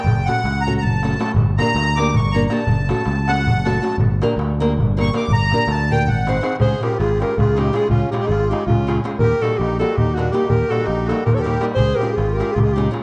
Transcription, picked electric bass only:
X:1
M:7/8
L:1/8
Q:1/4=161
K:none
V:1 name="Picked electric bass" clef=bass
^F,,,2 ^C,,2 F,,,3 | G,,,2 D,,2 G,,,3 | ^F,,,2 ^C,,2 F,,,3 | G,,,2 D,,2 G,,,3 |
G,,,2 D,,2 _A,,,3 | ^C,, z ^G,,,2 C,,3 | ^C,, z ^G,,,2 C,,3 | _E,, z _B,,,2 E,,3 |
_E,, z _B,,,2 E,,3 | ^C,, z ^G,,,2 C,,3 |]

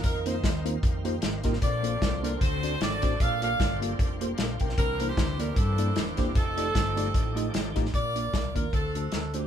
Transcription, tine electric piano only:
X:1
M:4/4
L:1/16
Q:"Swing" 1/4=152
K:Bb
V:1 name="Tine electric piano"
z2 [B,CEFc] z3 [B,CEFc] z3 [B,EFGc] z3 [B,EFGB] z | z2 [B,DFAc] z3 [B,DFAd] z3 [CD^FAd] z3 [CDFAc] z | z2 [B,FGAd] z3 [B,FGAf] z3 [B,FGAc] z [Af]2 [Bg]2- | [Bg]2 [B,D=EAc] z3 [B,DEAd] z3 [B,DEAd] z3 [B,DEAc] z |
z2 [A,EFGd] z3 [A,EFGd] z3 [A,EFGe] z3 [A,EFGA] z | z2 [B,DFd] z3 [B,DFd] z3 [A,D^Fc] z3 [A,DFc] z |]
V:2 name="Tine electric piano" clef=bass
z16 | B,,6 z2 D,6 z2 | B,,6 z8 z2 | C,6 z8 z2 |
z16 | B,,6 z2 D,6 z2 |]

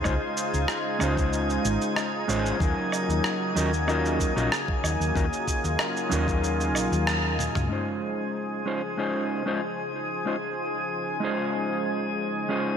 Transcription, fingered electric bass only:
X:1
M:4/4
L:1/16
Q:1/4=94
K:Db
V:1 name="Fingered electric bass" clef=bass
D,, z2 D,, z2 D,,4 A,,, z3 A,,, z | E,, z2 E,, z2 E,,4- E,, B,,, z2 E,, E,, | E,, z2 E,, z2 E,,4 B,,, E,,4 D,, | z16 |
z16 |]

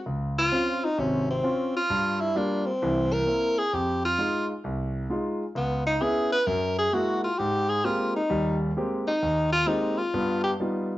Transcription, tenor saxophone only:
X:1
M:4/4
L:1/8
Q:"Swing" 1/4=131
K:Ab
V:1 name="Tenor saxophone"
z F2 E D C2 F- | F _F =D C2 B2 A | G F2 z4 z | _C E A _c B A _G F |
G A F E2 z2 E- | E F E F2 G z2 |]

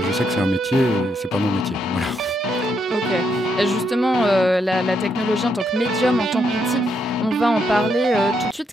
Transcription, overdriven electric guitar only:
X:1
M:4/4
L:1/8
Q:"Swing" 1/4=140
K:Bmix
V:1 name="Overdriven electric guitar" clef=bass
[B,,F,A,D] z2 [B,,F,A,D] z2 [B,,F,A,D] z | [B,,F,A,D] z2 [B,,F,A,D] z2 [B,,F,A,D] z | [B,,F,A,D] z2 [B,,F,A,D] z2 [B,,F,A,D] z | [B,,F,A,D] z2 [B,,F,A,D] z2 [B,,F,A,D] z |
[B,,F,A,D] z2 [B,,F,A,D] z2 [B,,F,A,D] z |]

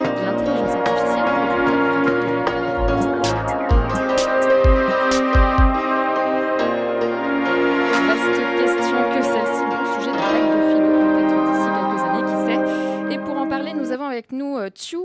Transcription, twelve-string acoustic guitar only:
X:1
M:4/4
L:1/16
Q:1/4=70
K:Ab
V:1 name="Twelve-string acoustic guitar"
B,,2 D2 B,2 D2 B,2 D2 F2 D2 | A,,2 B, C G,2 C2 G,2 C2 E2 C2 | B,,2 B,2 F,2 B,2 F,2 B,2 D2 B,2 | [A,,E,G,CE]16 |]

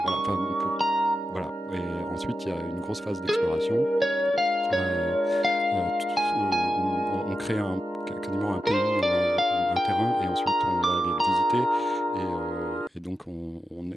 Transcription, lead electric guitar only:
X:1
M:12/8
L:1/8
Q:3/8=56
K:Bbmix
V:1 name="Lead electric guitar"
_d'2 b z6 B2 _d | f _d2 f2 a a2 z4 | c d f g2 b d' b4- b |]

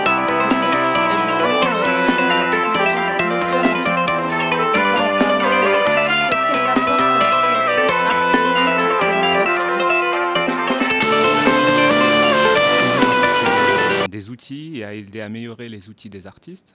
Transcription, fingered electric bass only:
X:1
M:7/8
L:1/8
Q:1/4=134
K:Flyd
V:1 name="Fingered electric bass" clef=bass
C,, C,,2 C, B,,,3 | F,, F,,4 F,,2 | F, F,,2 F, E,,3 | G,, G,,4 D,,2 |
C,, C,,2 C, B,,,3 | F,, F,,4 F,,2 | z6 z | D,, D,,2 D, D,,3 |
G,,, B,,,2 G,,, F,,, E,,,2 |]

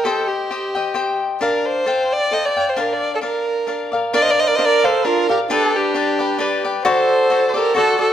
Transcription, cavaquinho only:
X:1
M:3/4
L:1/8
Q:"Swing" 1/4=133
K:Bb
V:1 name="Cavaquinho"
[Gceg]2 [Gceg] [ceg] [Gceg]2 | [DBdf]2 [Acfg]2 [Acfg] [cfg] | [DBdf]2 [DBdf]2 [DBdf] [Bdf] | [DBdf]2 [DBdf] [Bdf] [DBdf] [Bdf] |
[DG=Bd]2 [DGBd] [GBd] [DGBd] [GBd] | [^FAcd]2 [FAcd] [Acd] [FAcd] [Acd] |]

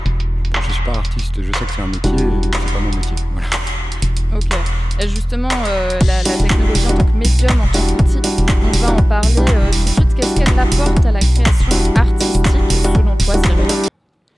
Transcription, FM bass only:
X:1
M:4/4
L:1/16
Q:"Swing 16ths" 1/4=121
K:Em
V:1 name="FM bass" clef=bass
E,,,16 | E,,,16 | E,,,16 | E,,, z2 E,,,2 z E,,,2 z2 B,,,2 z E,,,2 z |
E,,, z2 E,,,2 z E,,,2 z2 B,,,2 z E,,,2 z | E,,, z2 E,,,2 z E,,,2 z2 B,,,2 z E,,,2 z | E,,, z2 E,,,2 z E,,,2 z2 D,,,3 E,,, z2 |]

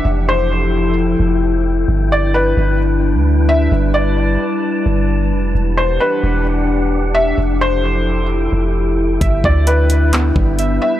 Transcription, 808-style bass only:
X:1
M:4/4
L:1/16
Q:1/4=131
K:Gmix
V:1 name="808-style bass" clef=bass
F,,,8- F,,,2 F,,,6 | G,,,6 G,,,4- G,,, D,,4- D,, | G,,,6 z4 G,,,4 F,,,2 | E,,,4 z2 E,,,8- E,,,2 |
F,,,8- F,,,2 F,,,6 | G,,,2 D,,8 G,,,4 z2 |]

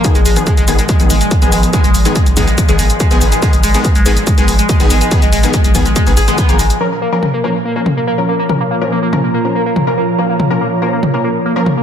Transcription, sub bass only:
X:1
M:4/4
L:1/16
Q:1/4=142
K:Bbphr
V:1 name="Sub bass" clef=bass
z A,,, A,,, z2 A,,, A,,, z2 A,,, A,,, z2 A,,, A,,, z | z A,,, A,,, z2 A,,, A,,, z2 A,,, A,,, z2 A,,, A,,, z | z A,,, A,,, z2 A,,, A,,, z2 A,,, A,,, z2 A,,, A,,, z | z A,,, A,,, z2 A,,, A,,, z2 A,,, A,,, z2 A,,, A,,, z |
z16 | z16 | z16 |]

